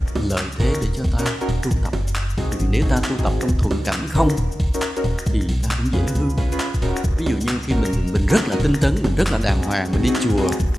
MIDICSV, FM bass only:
0, 0, Header, 1, 2, 480
1, 0, Start_track
1, 0, Key_signature, -6, "minor"
1, 0, Tempo, 444444
1, 1846, Time_signature, 4, 2, 24, 8
1, 11631, End_track
2, 0, Start_track
2, 0, Title_t, "FM bass"
2, 0, Program_c, 0, 39
2, 166, Note_on_c, 0, 37, 79
2, 624, Note_off_c, 0, 37, 0
2, 646, Note_on_c, 0, 32, 99
2, 776, Note_off_c, 0, 32, 0
2, 885, Note_on_c, 0, 27, 102
2, 1016, Note_off_c, 0, 27, 0
2, 1126, Note_on_c, 0, 27, 83
2, 1257, Note_off_c, 0, 27, 0
2, 1606, Note_on_c, 0, 27, 104
2, 1736, Note_off_c, 0, 27, 0
2, 1847, Note_on_c, 0, 32, 99
2, 1977, Note_off_c, 0, 32, 0
2, 2086, Note_on_c, 0, 30, 81
2, 2544, Note_off_c, 0, 30, 0
2, 2566, Note_on_c, 0, 36, 98
2, 2696, Note_off_c, 0, 36, 0
2, 2805, Note_on_c, 0, 32, 99
2, 3201, Note_on_c, 0, 30, 106
2, 3217, Note_off_c, 0, 32, 0
2, 3271, Note_off_c, 0, 30, 0
2, 3527, Note_on_c, 0, 32, 100
2, 3657, Note_off_c, 0, 32, 0
2, 3766, Note_on_c, 0, 27, 97
2, 3896, Note_off_c, 0, 27, 0
2, 4006, Note_on_c, 0, 37, 79
2, 4464, Note_off_c, 0, 37, 0
2, 4485, Note_on_c, 0, 32, 97
2, 4616, Note_off_c, 0, 32, 0
2, 4725, Note_on_c, 0, 27, 100
2, 4856, Note_off_c, 0, 27, 0
2, 4965, Note_on_c, 0, 27, 88
2, 5096, Note_off_c, 0, 27, 0
2, 5446, Note_on_c, 0, 27, 103
2, 5576, Note_off_c, 0, 27, 0
2, 5686, Note_on_c, 0, 37, 97
2, 5817, Note_off_c, 0, 37, 0
2, 5927, Note_on_c, 0, 35, 79
2, 6384, Note_off_c, 0, 35, 0
2, 6406, Note_on_c, 0, 41, 95
2, 6536, Note_off_c, 0, 41, 0
2, 6646, Note_on_c, 0, 37, 99
2, 6776, Note_off_c, 0, 37, 0
2, 6886, Note_on_c, 0, 37, 89
2, 7016, Note_off_c, 0, 37, 0
2, 7365, Note_on_c, 0, 27, 104
2, 7496, Note_off_c, 0, 27, 0
2, 7605, Note_on_c, 0, 27, 97
2, 7736, Note_off_c, 0, 27, 0
2, 7845, Note_on_c, 0, 37, 80
2, 8303, Note_off_c, 0, 37, 0
2, 8325, Note_on_c, 0, 32, 98
2, 8456, Note_off_c, 0, 32, 0
2, 8565, Note_on_c, 0, 27, 104
2, 8696, Note_off_c, 0, 27, 0
2, 8806, Note_on_c, 0, 27, 86
2, 8936, Note_off_c, 0, 27, 0
2, 9285, Note_on_c, 0, 27, 101
2, 9416, Note_off_c, 0, 27, 0
2, 9525, Note_on_c, 0, 32, 97
2, 9656, Note_off_c, 0, 32, 0
2, 9766, Note_on_c, 0, 30, 76
2, 10224, Note_off_c, 0, 30, 0
2, 10245, Note_on_c, 0, 36, 101
2, 10376, Note_off_c, 0, 36, 0
2, 10726, Note_on_c, 0, 32, 86
2, 10856, Note_off_c, 0, 32, 0
2, 11447, Note_on_c, 0, 27, 97
2, 11577, Note_off_c, 0, 27, 0
2, 11631, End_track
0, 0, End_of_file